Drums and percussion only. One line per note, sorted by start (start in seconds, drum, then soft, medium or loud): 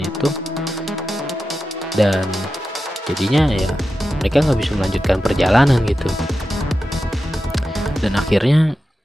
0.04 closed hi-hat medium
0.15 closed hi-hat soft
0.25 open hi-hat loud
0.36 closed hi-hat soft
0.46 closed hi-hat medium
0.57 closed hi-hat soft
0.67 open hi-hat loud
0.77 closed hi-hat soft
0.88 closed hi-hat medium
0.98 closed hi-hat soft
1.09 open hi-hat loud
1.19 closed hi-hat soft
1.29 closed hi-hat medium
1.40 closed hi-hat soft
1.50 open hi-hat loud
1.61 closed hi-hat soft
1.71 closed hi-hat medium
1.81 closed hi-hat soft
1.92 open hi-hat loud
2.02 closed hi-hat soft
2.13 closed hi-hat medium
2.23 closed hi-hat soft
2.34 open hi-hat loud
2.44 closed hi-hat soft
2.54 closed hi-hat medium
2.65 closed hi-hat soft
2.75 open hi-hat loud
2.86 closed hi-hat soft
2.96 closed hi-hat medium
3.06 closed hi-hat soft
3.17 open hi-hat loud
3.27 closed hi-hat soft
3.38 kick loud
3.38 closed hi-hat loud
3.48 cross-stick soft
3.48 closed hi-hat soft
3.59 open hi-hat loud
3.69 cross-stick medium
3.69 closed hi-hat soft
3.79 kick loud
3.79 snare loud
3.79 closed hi-hat loud
3.90 closed hi-hat soft
4.00 cross-stick soft
4.00 open hi-hat loud
4.11 closed hi-hat soft
4.21 kick loud
4.21 cross-stick medium
4.21 closed hi-hat loud
4.32 closed hi-hat soft
4.42 open hi-hat loud
4.52 cross-stick soft
4.52 closed hi-hat soft
4.63 kick loud
4.63 snare loud
4.63 closed hi-hat loud
4.73 cross-stick medium
4.73 closed hi-hat soft
4.84 open hi-hat loud
4.94 closed hi-hat soft
5.04 kick loud
5.04 cross-stick soft
5.04 closed hi-hat medium
5.15 closed hi-hat soft
5.25 cross-stick medium
5.25 open hi-hat loud
5.36 closed hi-hat soft
5.46 kick loud
5.46 snare loud
5.46 closed hi-hat medium
5.57 cross-stick soft
5.57 closed hi-hat soft
5.67 open hi-hat loud
5.77 cross-stick medium
5.77 closed hi-hat soft
5.88 kick loud
5.88 closed hi-hat medium
5.98 closed hi-hat soft
6.09 cross-stick soft
6.09 open hi-hat loud
6.19 snare soft
6.19 closed hi-hat soft
6.29 kick loud
6.29 cross-stick medium
6.29 snare loud
6.29 closed hi-hat loud
6.40 closed hi-hat soft
6.50 open hi-hat loud
6.61 cross-stick soft
6.61 closed hi-hat soft
6.71 kick loud
6.71 closed hi-hat medium
6.82 cross-stick medium
6.82 closed hi-hat soft
6.92 open hi-hat loud
7.02 closed hi-hat soft
7.13 kick loud
7.13 cross-stick soft
7.13 snare loud
7.13 closed hi-hat medium
7.23 closed hi-hat soft
7.34 cross-stick medium
7.34 open hi-hat loud
7.44 closed hi-hat soft
7.54 kick loud
7.54 closed hi-hat medium
7.65 cross-stick soft
7.65 closed hi-hat soft
7.75 open hi-hat loud
7.86 cross-stick medium
7.86 closed hi-hat soft
7.96 kick loud
7.96 snare loud
7.96 closed hi-hat medium
8.06 closed hi-hat soft
8.17 cross-stick soft
8.17 open hi-hat loud
8.27 closed hi-hat soft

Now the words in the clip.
itu. Dan jadinya ya mereka nggak bisa melanjutkan perjalanan gitu. Dan akhirnya